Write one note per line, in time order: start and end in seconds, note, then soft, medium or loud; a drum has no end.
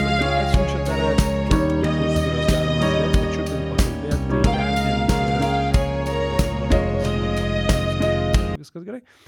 0.00 1.15 C#2 loud
0.00 0.18 C#3 medium
0.00 0.21 F3 medium
0.00 0.21 G#3 medium
0.00 0.22 G#3 medium
0.00 0.21 C#4 medium
0.00 0.15 F4 medium
0.00 0.21 F4 medium
0.00 0.19 G#4 medium
0.00 0.22 C#5 medium
0.00 0.14 D#5 medium
0.00 0.15 F5 medium
0.00 0.51 F5 loud
0.21 1.14 G#3 medium
0.21 0.53 G#3 medium
0.21 0.53 C#4 medium
0.21 1.14 F4 medium
0.21 0.54 G#4 medium
0.21 0.47 G#4 medium
0.21 1.14 C#5 medium
0.21 0.47 G5 loud
0.21 ride medium
0.53 0.86 C#3 medium
0.53 0.87 F3 medium
0.53 0.87 G#3 medium
0.53 0.86 C#4 medium
0.53 0.80 G#4 medium
0.53 0.85 G#4 medium
0.53 1.80 C#5 loud
0.53 0.80 G#5 medium
0.53 kick loud
0.53 ride medium
0.53 tambourine soft
0.85 1.19 G#3 soft
0.85 1.20 C#4 soft
0.85 1.19 G#4 medium
0.85 1.48 A#4 loud
0.85 1.48 A#5 loud
0.85 ride medium
0.85 tambourine soft
1.18 1.49 C#2 medium
1.18 1.52 F3 medium
1.18 1.52 G#3 medium
1.18 1.52 C#4 medium
1.18 1.51 G#4 medium
1.18 kick loud
1.18 snare loud
1.18 clap medium
1.18 ride medium
1.18 tambourine medium
1.50 1.82 D#2 loud
1.50 2.45 D#3 medium
1.50 2.56 G3 medium
1.50 1.83 A#3 soft
1.50 1.83 C#4 medium
1.50 2.56 D#4 medium
1.50 1.84 G4 medium
1.50 2.57 C#5 loud
1.50 kick loud
1.50 floor tom medium
1.50 ride medium
1.50 tambourine soft
1.70 ride soft
1.83 2.45 D#2 loud
1.83 2.16 D#3 medium
1.83 2.17 A#3 medium
1.83 2.16 C#4 medium
1.83 2.15 G4 loud
1.83 3.75 D#5 medium
1.83 ride medium
2.16 2.47 A#3 soft
2.16 2.48 C#4 medium
2.16 2.49 G4 medium
2.16 floor tom medium
2.16 ride medium
2.16 tambourine medium
2.48 4.08 D#2 medium
2.48 2.81 D#3 medium
2.48 2.81 A#3 medium
2.48 2.80 C#4 medium
2.48 2.79 G4 medium
2.48 kick medium
2.48 snare loud
2.48 clap medium
2.48 ride medium
2.48 tambourine medium
2.80 3.74 G3 medium
2.80 3.13 A#3 medium
2.80 3.14 C#4 medium
2.80 3.74 D#4 medium
2.80 3.14 G4 medium
2.80 3.74 C#5 medium
2.80 ride medium
2.80 tambourine soft
3.13 3.46 D#3 medium
3.13 3.47 A#3 medium
3.13 3.46 C#4 medium
3.13 3.45 G4 loud
3.13 kick loud
3.13 ride medium
3.13 tambourine medium
3.46 3.79 A#3 soft
3.46 3.79 C#4 medium
3.46 3.79 G4 medium
3.46 ride medium
3.46 tambourine soft
3.78 4.12 D#3 medium
3.78 4.12 A#3 medium
3.78 4.11 C#4 medium
3.78 4.10 G4 medium
3.78 kick loud
3.78 snare loud
3.78 clap loud
3.78 ride medium
3.78 tambourine medium
4.11 4.42 C2 loud
4.11 4.43 A#3 soft
4.11 4.44 C#4 medium
4.11 4.44 G4 medium
4.11 floor tom medium
4.11 ride medium
4.11 tambourine medium
4.29 4.40 G3 medium
4.29 4.40 D#4 medium
4.29 4.41 C#5 medium
4.43 5.05 C#2 loud
4.43 4.76 C#3 medium
4.43 5.38 C#3 medium
4.43 4.76 F3 loud
4.43 4.91 G#3 medium
4.43 4.77 A#3 medium
4.43 4.92 C#4 medium
4.43 4.76 F4 loud
4.43 4.74 G#4 loud
4.43 4.92 A#4 medium
4.43 4.52 F5 loud
4.43 kick loud
4.43 ride medium
4.43 tambourine soft
4.53 4.60 G5 medium
4.61 5.09 F5 loud
4.76 5.09 A#3 soft
4.76 5.03 D#4 medium
4.76 5.09 F4 medium
4.76 5.09 G#4 medium
4.76 5.03 D#5 medium
4.76 ride medium
4.76 tambourine medium
5.07 6.35 C#2 medium
5.07 5.42 F3 medium
5.07 5.33 G#3 medium
5.07 5.42 A#3 medium
5.07 5.33 C#4 medium
5.07 5.34 F4 medium
5.07 5.41 F4 medium
5.07 5.40 G#4 medium
5.07 5.34 A#4 medium
5.07 5.35 F5 medium
5.07 5.71 F5 loud
5.07 kick medium
5.07 snare loud
5.07 clap medium
5.07 ride medium
5.07 tambourine medium
5.28 ride soft
5.40 6.33 G#3 medium
5.40 5.74 A#3 medium
5.40 6.34 C#4 medium
5.40 5.75 F4 medium
5.40 5.67 G#4 medium
5.40 5.74 G#4 medium
5.40 6.34 A#4 medium
5.40 5.67 G5 loud
5.40 ride medium
5.40 tambourine soft
5.74 6.07 C#3 medium
5.74 6.07 F3 medium
5.74 6.07 A#3 medium
5.74 6.06 F4 medium
5.74 6.00 G#4 medium
5.74 6.05 G#4 medium
5.74 7.05 C#5 medium
5.74 6.00 G#5 loud
5.74 kick loud
5.74 ride medium
5.74 tambourine soft
6.06 6.38 A#3 soft
6.06 6.39 F4 medium
6.06 6.39 G#4 medium
6.06 6.68 A#4 loud
6.06 6.68 A#5 loud
6.06 ride medium
6.06 tambourine soft
6.38 6.69 C#2 medium
6.38 6.71 F3 medium
6.38 6.72 A#3 medium
6.38 6.70 F4 medium
6.38 6.71 G#4 medium
6.38 kick loud
6.38 snare loud
6.38 clap medium
6.38 ride medium
6.38 tambourine medium
6.70 7.02 F1 medium
6.70 7.04 D#3 soft
6.70 7.76 G#3 loud
6.70 7.04 G#3 soft
6.70 7.04 C4 medium
6.70 7.76 F4 medium
6.70 7.04 F4 medium
6.70 7.77 D#5 loud
6.70 kick loud
6.70 floor tom medium
6.70 ride medium
6.70 tambourine soft
7.04 7.65 F1 loud
7.04 7.37 F2 medium
7.04 7.37 C3 loud
7.04 7.37 D#3 medium
7.04 7.37 G#3 medium
7.04 7.36 C4 medium
7.04 7.35 F4 loud
7.04 8.55 D#5 medium
7.04 ride medium
7.04 tambourine soft
7.36 7.68 D#3 soft
7.36 7.69 G#3 medium
7.36 7.69 C4 medium
7.36 7.69 F4 medium
7.36 ride medium
7.36 tambourine soft
7.69 8.55 F1 medium
7.69 8.02 D#3 medium
7.69 8.01 G#3 medium
7.69 8.01 C4 medium
7.69 8.00 F4 medium
7.69 kick loud
7.69 snare loud
7.69 clap medium
7.69 ride medium
7.69 tambourine medium
8.00 8.33 D#3 medium
8.00 8.55 G#3 medium
8.00 8.33 G#3 medium
8.00 8.34 C4 medium
8.00 8.34 F4 medium
8.00 8.55 F4 medium
8.00 8.55 D#5 medium
8.00 ride medium
8.00 tambourine soft
8.33 8.55 F2 medium
8.33 8.55 C3 medium
8.33 8.55 D#3 medium
8.33 8.55 G#3 medium
8.33 8.55 C4 medium
8.33 8.55 F4 loud
8.33 kick loud
8.33 ride medium
8.33 tambourine medium